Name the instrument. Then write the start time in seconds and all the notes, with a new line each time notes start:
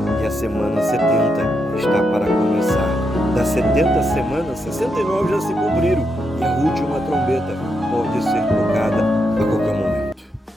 grand piano
0.07 C#1 C#2 C#5
0.54 E3 G#3 C#4
0.76 D#5
0.89 F#5
0.99 E3 G#3 C#4 E5
1.19 D#5
1.40 C#1 C#2 C#5
1.73 A4
1.83 F#3 A3 D#4 B4
2.27 F#3 A3 D#4 A4
2.58 B4
2.69 C1 C2 C#5
3.14 F#3 A3 D#4
3.37 D#5
3.61 C#1 C#2 E3 G#3 C#4 E5
3.85 F#5
4.10 G#1 G#2 G#5
4.66 E3 G#3 C#4
4.79 A5
4.93 C6
5.07 C#6
5.20 G#1 G#2 D#3 G#3 D#4 C6
5.32 A5
5.44 G#5
5.57 F#5
5.68 E1 E2 E5
6.17 E3 G#3 C#4
6.42 F#5
6.66 E3 G#3 C#4 G#5
6.90 G5
7.12 F#1 F#2 F#5
7.60 D#3 A3 C#4
7.82 G#5
8.04 D#3 A3 C#4 A5
8.26 F#5
8.37 E5
8.48 G#1 G#2 F#3 G#3 C4 D#5
8.69 D5
8.92 A1 A2 E3 C#4 E4 C#5
9.37 G#1 G#2 D#3 C4 G#4 C5
9.48 C#5
9.59 D#5
9.84 C#1 C#2 D#5